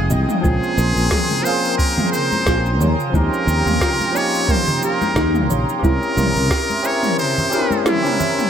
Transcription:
0.00 0.12 F1 loud
0.00 0.39 F3 medium
0.00 0.40 G#3 medium
0.00 0.42 G#3 medium
0.00 0.41 C4 medium
0.00 0.41 D#4 medium
0.00 0.11 G#4 medium
0.00 8.50 G#4 medium
0.00 0.42 F5 medium
0.00 0.42 G5 medium
0.00 8.50 G5 medium
0.00 0.41 D#6 medium
0.10 0.25 C2 medium
0.10 0.27 D#5 loud
0.10 low conga medium
0.10 cabasa medium
0.29 mid tom medium
0.29 cabasa soft
0.41 0.58 A#1 loud
0.41 1.40 F3 medium
0.41 1.41 A#3 medium
0.41 1.42 C4 medium
0.41 0.61 F4 loud
0.41 2.77 G#4 medium
0.41 1.45 G#4 loud
0.41 2.77 A#4 medium
0.41 8.49 A#5 medium
0.41 8.49 C6 medium
0.41 kick loud
0.41 high conga medium
0.41 cabasa soft
0.46 1.43 C#4 medium
0.46 1.44 G#4 medium
0.63 cabasa soft
0.78 0.92 A#1 loud
0.78 0.95 A#4 medium
0.78 cabasa medium
0.96 1.08 A#1 medium
0.96 cabasa soft
1.11 1.29 G#4 medium
1.11 kick loud
1.11 snare loud
1.11 mid tom medium
1.11 cabasa soft
1.30 high conga medium
1.30 cabasa soft
1.42 2.77 F3 medium
1.42 2.78 A#3 medium
1.42 2.78 C4 medium
1.42 1.77 C5 loud
1.42 cabasa medium
1.46 2.79 C#4 medium
1.46 2.80 G#4 medium
1.46 1.63 F5 loud
1.65 cabasa soft
1.78 2.10 A#4 loud
1.78 1.96 C5 medium
1.78 kick loud
1.78 cabasa soft
1.97 mid tom medium
1.97 low conga medium
1.97 cabasa soft
2.12 2.30 A#4 medium
2.12 2.76 C5 loud
2.12 cabasa medium
2.32 high conga medium
2.32 cabasa soft
2.46 2.80 A#1 medium
2.46 2.64 F4 loud
2.46 kick loud
2.46 snare loud
2.46 cabasa soft
2.66 cabasa soft
2.80 2.94 D#2 loud
2.80 2.97 C#5 loud
2.80 5.81 F5 medium
2.80 5.80 G5 medium
2.80 mid tom medium
2.80 low conga medium
2.80 cabasa medium
3.00 cabasa soft
3.10 3.28 D#2 loud
3.10 4.09 F3 medium
3.10 4.10 C4 medium
3.10 4.11 C#4 medium
3.10 kick loud
3.14 3.31 D#4 loud
3.14 4.12 D#4 medium
3.14 4.13 G4 medium
3.14 4.18 A#4 loud
3.14 high conga medium
3.14 cabasa soft
3.33 cabasa soft
3.47 3.61 D#2 loud
3.47 3.65 G4 medium
3.47 cabasa medium
3.66 3.77 D#2 medium
3.66 mid tom medium
3.66 cabasa soft
3.81 3.98 F4 medium
3.81 kick loud
3.81 snare loud
3.81 cabasa soft
4.00 high conga medium
4.00 cabasa soft
4.11 5.78 F3 medium
4.11 5.79 A#3 medium
4.11 5.80 C#4 medium
4.11 4.32 C#5 loud
4.16 5.81 D#4 medium
4.16 5.78 G4 medium
4.16 4.53 C#5 loud
4.16 cabasa medium
4.35 cabasa soft
4.48 4.65 A#4 medium
4.48 4.84 C5 loud
4.48 kick loud
4.48 mid tom medium
4.48 cabasa soft
4.68 low conga medium
4.68 cabasa soft
4.83 4.99 G4 medium
4.83 5.47 A#4 medium
4.83 cabasa medium
5.01 high conga medium
5.01 cabasa soft
5.16 5.50 D#2 loud
5.16 5.33 D#4 loud
5.16 kick loud
5.16 snare loud
5.16 cabasa soft
5.34 mid tom medium
5.34 cabasa soft
5.50 5.64 A#1 loud
5.50 5.67 C#5 loud
5.50 low conga medium
5.50 cabasa medium
5.69 cabasa soft
5.79 6.80 C4 medium
5.79 6.80 C#4 medium
5.79 6.79 G4 medium
5.83 5.98 C2 loud
5.83 6.00 E4 loud
5.83 6.81 E4 medium
5.83 8.50 A#4 medium
5.83 6.88 A#4 loud
5.83 6.82 A#4 medium
5.83 8.50 E5 medium
5.83 kick loud
5.83 high conga loud
5.83 cabasa soft
6.03 cabasa soft
6.17 6.31 C2 loud
6.17 6.34 A#4 medium
6.17 mid tom medium
6.17 cabasa medium
6.36 6.47 C2 medium
6.36 cabasa soft
6.51 6.68 G4 medium
6.51 kick loud
6.51 snare loud
6.51 cabasa soft
6.70 high conga medium
6.70 cabasa soft
6.82 7.48 C4 medium
6.82 7.49 C#4 medium
6.82 7.49 E4 medium
6.82 7.48 G4 medium
6.82 7.50 A#4 loud
6.82 7.19 C#5 loud
6.82 7.02 E5 loud
6.82 cabasa medium
7.03 mid tom medium
7.03 cabasa soft
7.19 7.35 C5 medium
7.19 7.82 C5 loud
7.19 cabasa soft
7.38 low conga medium
7.38 cabasa soft
7.50 7.99 C4 medium
7.50 8.00 C#4 medium
7.50 8.00 E4 medium
7.50 7.99 G4 medium
7.50 7.69 A#4 medium
7.50 8.01 A#4 medium
7.50 high tom medium
7.50 cabasa medium
7.71 high conga medium
7.71 cabasa soft
7.86 8.02 E4 loud
7.86 8.50 E4 loud
7.86 snare loud
7.86 mid tom medium
7.86 cabasa soft
8.02 8.35 C4 medium
8.02 8.36 C#4 medium
8.02 8.36 E4 medium
8.02 8.35 G4 medium
8.02 8.37 A#4 medium
8.02 mid tom medium
8.02 cabasa soft
8.20 8.36 E5 medium
8.20 low conga medium
8.20 cabasa medium
8.39 mid tom medium
8.39 cabasa soft

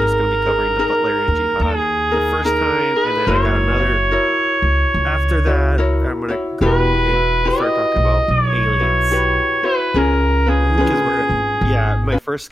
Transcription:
0.00 0.81 G#1 medium
0.00 0.46 D#4 medium
0.00 0.46 G#4 medium
0.00 0.44 A#4 medium
0.00 1.63 A#4 medium
0.46 0.78 D#4 soft
0.46 0.78 G#4 soft
0.46 0.78 A#4 soft
0.79 2.13 D#4 medium
0.79 2.12 G#4 medium
0.79 2.11 A#4 medium
1.28 1.49 D#2 medium
1.59 2.68 D#2 medium
1.59 2.44 G#4 medium
2.11 2.44 D#4 soft
2.11 2.44 G#4 soft
2.11 2.44 A#4 medium
2.45 2.96 D#4 medium
2.45 2.95 G#4 medium
2.45 2.98 A#4 medium
2.45 2.96 A#4 medium
2.96 3.28 D#4 soft
2.96 3.28 G#4 soft
2.96 3.30 B4 medium
3.27 4.15 F#1 medium
3.27 3.79 E4 medium
3.27 3.78 F#4 medium
3.27 3.77 A#4 medium
3.27 5.78 C#5 medium
3.27 3.77 C#5 medium
3.78 4.11 E4 soft
3.78 4.11 F#4 soft
3.78 4.11 C#5 soft
4.11 5.47 E4 medium
4.11 5.46 F#4 medium
4.11 5.45 A#4 soft
4.11 5.45 C#5 medium
4.62 4.83 C#2 medium
4.94 6.03 C#2 medium
5.46 5.78 E4 soft
5.46 5.78 F#4 soft
5.46 5.78 C#5 medium
5.78 6.30 E4 medium
5.78 6.29 F#4 medium
5.78 6.28 A#4 medium
5.78 6.27 C#5 medium
6.29 6.61 E4 soft
6.29 6.61 F#4 soft
6.29 6.61 C#5 medium
6.61 7.49 E1 medium
6.61 7.13 E4 medium
6.61 7.12 F#4 medium
6.61 7.12 G4 medium
6.61 7.11 B4 medium
6.65 7.49 B4 medium
7.13 7.44 E4 soft
7.13 7.45 F#4 soft
7.13 7.45 B4 soft
7.45 8.79 E4 medium
7.45 8.79 F#4 medium
7.45 8.79 G4 medium
7.45 8.80 B4 medium
7.45 8.32 D#5 loud
7.96 8.17 B1 medium
8.28 9.36 B1 medium
8.28 9.67 C#5 medium
8.80 9.10 E4 soft
8.80 9.11 F#4 soft
8.80 9.11 B4 soft
9.11 9.63 E4 medium
9.11 9.62 F#4 medium
9.11 9.62 G4 medium
9.11 9.62 B4 medium
9.63 9.96 E4 soft
9.63 9.95 F#4 soft
9.63 9.95 B4 soft
9.63 9.99 B4 medium
9.94 10.82 C#2 medium
9.94 10.47 C#4 medium
9.94 10.46 F4 medium
9.94 10.46 G#4 medium
9.94 10.51 A#4 medium
10.46 10.77 C#4 soft
10.46 10.78 F4 soft
10.46 12.14 G#4 medium
10.46 10.78 B4 soft
10.78 12.14 C#4 medium
10.78 12.12 F4 medium
10.78 12.12 G#4 medium
10.78 12.12 B4 medium
11.29 11.50 G#1 medium
11.61 12.19 G#1 medium
12.12 12.19 C#4 soft
12.12 12.19 F4 soft
12.12 12.19 B4 medium

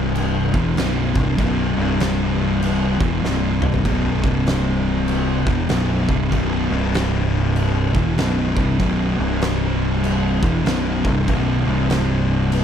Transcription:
0.00 0.49 C1 loud
0.00 0.52 C2 medium
0.00 0.52 G2 loud
0.00 0.53 C3 loud
0.15 crash medium
0.53 0.75 E1 loud
0.53 0.75 E2 medium
0.53 0.76 B2 loud
0.53 0.76 E3 loud
0.53 kick loud
0.75 1.13 B0 medium
0.75 1.13 B1 loud
0.75 1.14 F#2 loud
0.75 1.14 B2 loud
0.75 snare loud
0.75 crash medium
1.14 1.37 C1 loud
1.14 1.37 C2 loud
1.14 1.37 G2 loud
1.14 1.38 C3 loud
1.14 kick loud
1.38 1.74 B0 loud
1.38 1.77 B1 medium
1.38 1.77 F#2 loud
1.38 1.77 B2 loud
1.38 kick loud
1.38 crash medium
1.77 2.96 C1 loud
1.77 2.99 C2 medium
1.77 2.99 G2 loud
1.77 2.99 C3 loud
2.00 snare loud
2.00 crash medium
2.62 crash medium
3.00 3.21 E1 medium
3.00 3.22 E2 medium
3.00 3.23 B2 loud
3.00 3.23 E3 loud
3.00 kick loud
3.23 3.81 C1 loud
3.23 3.84 C2 loud
3.23 3.84 G2 loud
3.23 3.85 C3 loud
3.23 snare medium
3.62 mid tom medium
3.74 floor tom medium
3.84 4.21 B0 medium
3.84 4.22 B1 medium
3.84 4.22 F#2 loud
3.84 4.23 B2 medium
3.84 kick loud
3.84 crash medium
4.23 5.43 C1 medium
4.23 5.46 C2 medium
4.23 5.46 G2 medium
4.23 5.46 C3 medium
4.23 kick loud
4.47 snare loud
4.47 crash medium
5.08 crash medium
5.46 5.68 E1 medium
5.46 5.69 E2 medium
5.46 5.69 B2 loud
5.46 5.70 E3 loud
5.46 kick loud
5.69 6.06 B0 loud
5.69 6.08 B1 loud
5.69 6.08 F#2 medium
5.69 6.08 B2 loud
5.69 snare loud
5.69 crash medium
6.08 6.30 C1 loud
6.08 6.31 C2 loud
6.08 6.32 G2 medium
6.08 6.32 C3 loud
6.08 kick loud
6.32 6.68 B0 medium
6.32 6.71 B1 loud
6.32 6.71 F#2 loud
6.32 6.72 B2 loud
6.32 kick loud
6.32 crash medium
6.70 7.90 C1 loud
6.70 7.93 C2 loud
6.70 7.94 G2 medium
6.70 7.94 C3 medium
6.94 snare loud
6.94 crash medium
7.56 crash medium
7.94 8.16 E1 loud
7.94 8.16 E2 medium
7.94 8.17 B2 loud
7.94 8.17 E3 loud
7.94 kick loud
8.17 8.54 B0 loud
8.17 8.55 B1 medium
8.17 8.55 F#2 medium
8.17 8.56 B2 loud
8.17 snare loud
8.17 crash medium
8.56 8.78 C1 loud
8.56 8.78 C2 medium
8.56 8.79 G2 loud
8.56 8.79 C3 loud
8.56 kick loud
8.79 9.16 B0 medium
8.79 9.17 B1 loud
8.79 9.17 F#2 loud
8.79 9.18 B2 loud
8.79 kick loud
8.79 crash medium
9.18 10.38 C1 loud
9.18 10.41 C2 medium
9.18 10.41 G2 medium
9.18 10.42 C3 loud
9.41 snare loud
9.41 crash medium
10.04 crash medium
10.42 10.64 E1 loud
10.42 10.65 E2 loud
10.42 10.65 B2 medium
10.42 10.65 E3 loud
10.42 kick loud
10.65 11.02 B0 loud
10.65 11.03 B1 loud
10.65 11.03 F#2 loud
10.65 11.04 B2 loud
10.65 snare loud
10.65 crash medium
11.04 11.26 C1 loud
11.04 11.27 C2 medium
11.04 11.27 G2 loud
11.04 11.27 C3 loud
11.04 kick loud
11.28 11.64 B0 loud
11.28 11.65 B1 medium
11.28 11.66 F#2 medium
11.28 11.66 B2 loud
11.28 kick loud
11.28 crash medium
11.66 12.64 C1 medium
11.66 12.64 C2 medium
11.66 12.64 G2 loud
11.66 12.64 C3 loud
11.90 snare loud
11.90 crash medium
12.52 crash medium

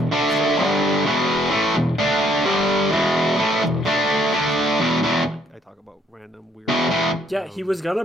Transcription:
0.12 0.58 D3 medium
0.12 0.59 A3 loud
0.12 0.58 D4 loud
0.59 1.05 G2 medium
0.59 1.05 D3 medium
0.59 1.05 G3 loud
1.05 1.51 E2 loud
1.05 1.50 B2 loud
1.05 1.49 E3 loud
1.51 1.74 A2 medium
1.51 1.74 E3 loud
1.51 1.74 A3 loud
1.75 1.94 E2 medium
1.75 1.94 B2 medium
1.98 2.44 D3 medium
1.98 2.45 A3 medium
1.98 2.45 D4 loud
2.45 2.91 G2 medium
2.45 2.91 D3 medium
2.45 2.91 G3 loud
2.91 3.38 E2 loud
2.91 3.38 B2 medium
2.91 3.38 E3 loud
3.38 3.61 A2 medium
3.38 3.62 E3 medium
3.38 3.62 A3 loud
3.63 3.81 E2 medium
3.63 3.82 B2 medium
3.86 4.32 D3 medium
3.86 4.33 A3 medium
3.86 4.33 D4 loud
4.34 4.79 D3 medium
4.34 4.79 A3 medium
4.34 4.80 D4 medium
4.80 4.98 E2 medium
4.80 4.99 B2 medium
4.80 4.99 E3 medium
5.03 5.22 E2 medium
5.03 5.22 B2 medium
5.03 5.22 E3 medium
6.68 6.86 E2 medium
6.68 6.87 B2 medium
6.68 6.87 E3 medium
6.90 7.09 E2 medium
6.90 7.09 B2 medium
6.90 7.09 E3 medium

